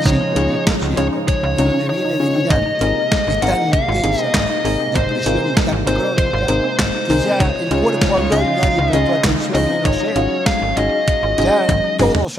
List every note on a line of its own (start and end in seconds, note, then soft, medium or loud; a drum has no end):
0.00 2.47 C#3 medium
0.00 2.47 F3 medium
0.00 7.36 G#3 medium
0.00 2.47 D#4 medium
0.05 0.18 C#2 loud
0.05 0.14 D#4 loud
0.05 0.63 C#5 medium
0.05 kick loud
0.05 closed hi-hat medium
0.21 0.29 D#4 medium
0.36 0.49 C#2 medium
0.36 0.56 C#4 medium
0.36 0.56 D#4 medium
0.36 0.56 F4 medium
0.36 0.53 F4 medium
0.36 0.56 G#4 medium
0.36 closed hi-hat medium
0.67 0.84 D#4 medium
0.67 kick loud
0.67 snare loud
0.67 closed hi-hat medium
0.82 0.94 C#2 loud
0.97 1.10 C#2 loud
0.97 1.17 C#4 medium
0.97 1.17 D#4 medium
0.97 1.17 F4 medium
0.97 1.06 F4 medium
0.97 1.17 G#4 medium
0.97 1.06 C#5 medium
0.97 closed hi-hat medium
1.13 1.30 D#4 medium
1.28 1.85 C#5 medium
1.28 kick loud
1.28 closed hi-hat medium
1.43 1.56 C#2 medium
1.43 1.52 F4 medium
1.58 1.71 C#2 loud
1.58 1.79 C#4 medium
1.58 1.79 D#4 medium
1.58 1.67 D#4 medium
1.58 1.79 F4 medium
1.58 1.79 G#4 medium
1.58 closed hi-hat medium
1.74 1.82 C#4 medium
1.89 1.98 D#4 medium
1.89 2.50 C#5 medium
2.05 2.22 D#4 medium
2.20 2.40 C#4 medium
2.20 2.40 D#4 medium
2.20 2.40 F4 medium
2.20 2.40 G#4 medium
2.35 2.44 C4 medium
2.50 2.63 G#1 loud
2.50 7.36 C3 medium
2.50 7.36 A#3 medium
2.50 2.59 D#4 loud
2.50 3.45 D#5 medium
2.50 kick loud
2.50 closed hi-hat medium
2.66 2.74 D#4 medium
2.81 2.93 G#1 loud
2.81 3.01 C4 medium
2.81 3.01 D#4 medium
2.81 2.98 F4 medium
2.81 3.01 G#4 medium
2.81 3.01 A#4 medium
2.81 closed hi-hat medium
3.12 3.29 D#4 medium
3.12 kick loud
3.12 snare loud
3.12 closed hi-hat medium
3.27 3.39 G#1 loud
3.42 3.55 G#1 loud
3.42 3.62 C4 medium
3.42 3.62 D#4 medium
3.42 3.51 F4 medium
3.42 3.62 G#4 medium
3.42 3.62 A#4 medium
3.42 3.71 F#5 loud
3.42 closed hi-hat medium
3.58 3.75 D#4 medium
3.73 4.21 F5 loud
3.73 kick loud
3.73 closed hi-hat medium
3.88 4.01 G#1 loud
3.88 3.97 F4 medium
4.04 4.16 G#1 medium
4.04 4.23 C4 medium
4.04 4.23 D#4 medium
4.04 4.12 D#4 medium
4.04 4.23 G#4 medium
4.04 4.23 A#4 medium
4.04 closed hi-hat medium
4.19 4.27 C4 medium
4.19 4.34 D#5 loud
4.34 4.47 G#1 loud
4.34 4.43 D#4 medium
4.34 4.95 D#5 medium
4.34 kick loud
4.34 snare loud
4.34 clap medium
4.34 closed hi-hat medium
4.50 4.67 D#4 medium
4.65 4.77 G#1 loud
4.65 4.85 C4 medium
4.65 4.85 D#4 medium
4.65 4.85 G#4 medium
4.65 4.85 A#4 medium
4.65 open hi-hat medium
4.80 4.89 C4 medium
4.95 5.08 G#1 loud
4.95 5.04 D#4 loud
4.95 5.53 C5 medium
4.95 kick loud
4.95 closed hi-hat medium
5.11 5.19 D#4 medium
5.26 5.38 G#1 medium
5.26 5.46 C4 medium
5.26 5.46 D#4 medium
5.26 5.43 F4 medium
5.26 5.46 G#4 medium
5.26 5.46 A#4 medium
5.26 closed hi-hat medium
5.57 5.74 D#4 medium
5.57 kick loud
5.57 snare loud
5.57 closed hi-hat medium
5.72 5.84 G#1 loud
5.87 6.00 G#1 loud
5.87 6.07 C4 medium
5.87 6.07 D#4 medium
5.87 5.96 F4 medium
5.87 6.07 G#4 medium
5.87 6.07 A#4 medium
5.87 6.16 C5 medium
5.87 closed hi-hat medium
6.03 6.20 D#4 medium
6.18 6.75 C5 medium
6.18 kick loud
6.18 closed hi-hat medium
6.33 6.46 G#1 loud
6.33 6.42 F4 medium
6.48 6.61 G#1 loud
6.48 6.68 C4 medium
6.48 6.68 D#4 medium
6.48 6.57 D#4 medium
6.48 6.68 G#4 medium
6.48 6.68 A#4 medium
6.48 closed hi-hat medium
6.64 6.72 C4 medium
6.79 6.92 G#1 loud
6.79 6.88 D#4 medium
6.79 7.40 C5 medium
6.79 kick loud
6.79 snare loud
6.79 clap medium
6.79 closed hi-hat medium
6.95 7.11 D#4 medium
7.10 7.22 C2 medium
7.10 7.30 C4 medium
7.10 7.30 D#4 medium
7.10 7.30 G#4 medium
7.10 7.30 A#4 medium
7.10 open hi-hat medium
7.25 7.34 C4 medium
7.40 7.53 C#2 loud
7.40 9.83 C#3 medium
7.40 12.25 G#3 medium
7.40 9.83 D#4 medium
7.40 7.49 D#4 loud
7.40 9.83 F4 medium
7.40 8.35 C#5 medium
7.40 kick loud
7.40 closed hi-hat medium
7.56 7.64 D#4 medium
7.71 7.83 C#2 loud
7.71 7.91 C#4 medium
7.71 7.91 D#4 medium
7.71 7.88 F4 medium
7.71 7.91 F4 medium
7.71 7.91 G#4 medium
7.71 closed hi-hat medium
8.01 8.19 D#4 medium
8.01 kick loud
8.01 snare loud
8.01 closed hi-hat medium
8.17 8.29 C#2 loud
8.32 8.45 C#2 loud
8.32 8.52 C#4 medium
8.32 8.52 D#4 medium
8.32 8.41 F4 medium
8.32 8.52 F4 medium
8.32 8.52 G#4 medium
8.32 8.95 F5 loud
8.32 closed hi-hat medium
8.48 8.64 D#4 medium
8.63 kick loud
8.63 closed hi-hat medium
8.78 8.91 C#2 loud
8.78 8.87 F4 medium
8.93 9.06 C#2 loud
8.93 9.13 C#4 medium
8.93 9.13 D#4 medium
8.93 9.02 D#4 medium
8.93 9.13 F4 medium
8.93 9.13 G#4 medium
8.93 9.20 D#5 loud
8.93 closed hi-hat medium
9.09 9.17 C#4 medium
9.24 9.36 C#2 loud
9.24 9.32 D#4 medium
9.24 kick loud
9.24 snare loud
9.24 clap medium
9.24 closed hi-hat medium
9.39 9.56 D#4 medium
9.54 9.67 C#2 loud
9.54 9.74 C#4 medium
9.54 9.74 D#4 medium
9.54 9.74 F4 medium
9.54 9.74 G#4 medium
9.54 9.83 D#5 medium
9.54 open hi-hat medium
9.70 9.78 C4 medium
9.85 9.98 G#1 loud
9.85 12.25 F#3 medium
9.85 12.25 C#4 medium
9.85 9.94 D#4 loud
9.85 10.42 C#5 medium
9.85 kick loud
9.85 closed hi-hat medium
10.01 10.09 D#4 medium
10.16 10.28 G#1 loud
10.16 10.36 C#4 medium
10.16 10.36 D#4 medium
10.16 10.33 F4 medium
10.16 10.36 F#4 medium
10.16 10.36 G#4 medium
10.16 closed hi-hat medium
10.46 10.63 D#4 medium
10.46 10.78 F5 loud
10.46 kick loud
10.46 snare loud
10.46 closed hi-hat medium
10.62 10.74 G#1 medium
10.77 10.89 G#1 loud
10.77 10.97 C#4 medium
10.77 10.97 D#4 medium
10.77 10.85 F4 medium
10.77 10.97 F#4 medium
10.77 10.97 G#4 medium
10.77 11.95 D#5 loud
10.77 closed hi-hat medium
10.92 11.09 D#4 medium
11.08 kick loud
11.08 closed hi-hat medium
11.23 11.35 G#1 medium
11.23 11.31 F4 medium
11.38 11.51 G#1 loud
11.38 11.58 C#4 medium
11.38 11.58 D#4 medium
11.38 11.47 D#4 medium
11.38 11.58 F#4 medium
11.38 11.58 G#4 medium
11.38 closed hi-hat medium
11.54 11.62 C#4 medium
11.69 11.81 G#1 loud
11.69 11.77 D#4 medium
11.69 kick loud
11.69 closed hi-hat medium
11.69 high tom medium
11.84 12.01 D#4 medium
11.99 12.12 F#1 medium
11.99 12.19 C#4 medium
11.99 12.19 D#4 medium
11.99 12.19 F#4 medium
11.99 12.19 G#4 loud
11.99 mid tom loud
11.99 open hi-hat medium
12.15 12.23 C4 medium
12.15 floor tom loud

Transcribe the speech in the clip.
5 a 10%, en donde viene delirante. Es tan intensa la depresión y tan crónica que ya el cuerpo habló y nadie prestó atención menos él. Ya todos